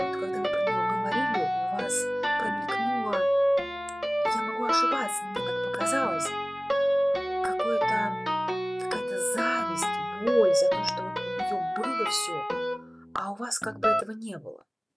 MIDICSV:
0, 0, Header, 1, 3, 480
1, 0, Start_track
1, 0, Tempo, 446429
1, 1203, Time_signature, 4, 2, 24, 8
1, 15064, End_track
2, 0, Start_track
2, 0, Title_t, "Cuban tres"
2, 0, Program_c, 0, 25
2, 0, Note_on_c, 0, 66, 63
2, 464, Note_off_c, 0, 66, 0
2, 479, Note_on_c, 0, 74, 65
2, 714, Note_off_c, 0, 74, 0
2, 717, Note_on_c, 0, 69, 58
2, 1186, Note_off_c, 0, 69, 0
2, 1200, Note_on_c, 0, 62, 68
2, 1435, Note_off_c, 0, 62, 0
2, 1441, Note_on_c, 0, 66, 66
2, 1909, Note_off_c, 0, 66, 0
2, 1923, Note_on_c, 0, 71, 63
2, 2390, Note_off_c, 0, 71, 0
2, 2400, Note_on_c, 0, 62, 76
2, 2869, Note_off_c, 0, 62, 0
2, 2886, Note_on_c, 0, 67, 65
2, 3352, Note_off_c, 0, 67, 0
2, 3364, Note_on_c, 0, 73, 69
2, 3831, Note_off_c, 0, 73, 0
2, 3843, Note_on_c, 0, 65, 62
2, 4311, Note_off_c, 0, 65, 0
2, 4329, Note_on_c, 0, 74, 68
2, 4562, Note_off_c, 0, 74, 0
2, 4570, Note_on_c, 0, 69, 60
2, 5035, Note_off_c, 0, 69, 0
2, 5042, Note_on_c, 0, 64, 67
2, 5278, Note_off_c, 0, 64, 0
2, 5286, Note_on_c, 0, 68, 66
2, 5753, Note_off_c, 0, 68, 0
2, 5762, Note_on_c, 0, 71, 62
2, 6231, Note_off_c, 0, 71, 0
2, 6242, Note_on_c, 0, 64, 73
2, 6711, Note_off_c, 0, 64, 0
2, 6721, Note_on_c, 0, 68, 63
2, 7191, Note_off_c, 0, 68, 0
2, 7204, Note_on_c, 0, 73, 67
2, 7672, Note_off_c, 0, 73, 0
2, 7689, Note_on_c, 0, 66, 64
2, 8155, Note_off_c, 0, 66, 0
2, 8165, Note_on_c, 0, 74, 63
2, 8398, Note_on_c, 0, 69, 58
2, 8400, Note_off_c, 0, 74, 0
2, 8869, Note_off_c, 0, 69, 0
2, 8883, Note_on_c, 0, 63, 66
2, 9118, Note_on_c, 0, 66, 63
2, 9119, Note_off_c, 0, 63, 0
2, 9589, Note_off_c, 0, 66, 0
2, 9596, Note_on_c, 0, 71, 60
2, 10068, Note_off_c, 0, 71, 0
2, 10083, Note_on_c, 0, 64, 76
2, 10552, Note_off_c, 0, 64, 0
2, 10559, Note_on_c, 0, 68, 70
2, 11030, Note_off_c, 0, 68, 0
2, 11043, Note_on_c, 0, 73, 65
2, 11511, Note_off_c, 0, 73, 0
2, 11520, Note_on_c, 0, 63, 64
2, 11990, Note_off_c, 0, 63, 0
2, 11998, Note_on_c, 0, 71, 67
2, 12236, Note_off_c, 0, 71, 0
2, 12246, Note_on_c, 0, 66, 57
2, 12713, Note_off_c, 0, 66, 0
2, 12725, Note_on_c, 0, 64, 69
2, 12960, Note_off_c, 0, 64, 0
2, 12962, Note_on_c, 0, 68, 66
2, 13431, Note_off_c, 0, 68, 0
2, 13439, Note_on_c, 0, 71, 62
2, 13676, Note_off_c, 0, 71, 0
2, 14880, Note_on_c, 0, 76, 69
2, 15064, Note_off_c, 0, 76, 0
2, 15064, End_track
3, 0, Start_track
3, 0, Title_t, "Upright bass"
3, 0, Program_c, 1, 32
3, 4, Note_on_c, 1, 33, 80
3, 681, Note_off_c, 1, 33, 0
3, 721, Note_on_c, 1, 35, 76
3, 1857, Note_off_c, 1, 35, 0
3, 1927, Note_on_c, 1, 31, 84
3, 2604, Note_off_c, 1, 31, 0
3, 2648, Note_on_c, 1, 33, 83
3, 3782, Note_off_c, 1, 33, 0
3, 3845, Note_on_c, 1, 38, 82
3, 4524, Note_off_c, 1, 38, 0
3, 4568, Note_on_c, 1, 40, 80
3, 5702, Note_off_c, 1, 40, 0
3, 5761, Note_on_c, 1, 35, 83
3, 6442, Note_off_c, 1, 35, 0
3, 6481, Note_on_c, 1, 30, 81
3, 7619, Note_off_c, 1, 30, 0
3, 7676, Note_on_c, 1, 38, 80
3, 8360, Note_off_c, 1, 38, 0
3, 8401, Note_on_c, 1, 35, 79
3, 9538, Note_off_c, 1, 35, 0
3, 9603, Note_on_c, 1, 40, 83
3, 10283, Note_off_c, 1, 40, 0
3, 10312, Note_on_c, 1, 42, 76
3, 11453, Note_off_c, 1, 42, 0
3, 11519, Note_on_c, 1, 35, 84
3, 12201, Note_off_c, 1, 35, 0
3, 12235, Note_on_c, 1, 40, 83
3, 13375, Note_off_c, 1, 40, 0
3, 13443, Note_on_c, 1, 40, 84
3, 14122, Note_off_c, 1, 40, 0
3, 14639, Note_on_c, 1, 33, 85
3, 15064, Note_off_c, 1, 33, 0
3, 15064, End_track
0, 0, End_of_file